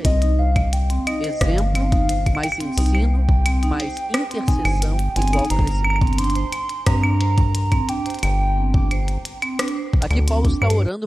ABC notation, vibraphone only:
X:1
M:4/4
L:1/16
Q:1/4=88
K:Cm
V:1 name="Vibraphone"
C E c z2 C E c z2 C E c z2 C | E c z2 C E c z2 C E c z2 C E | c z2 C D c z2 C D c z2 C D c | z2 C D c z2 C D c z2 C D c z |]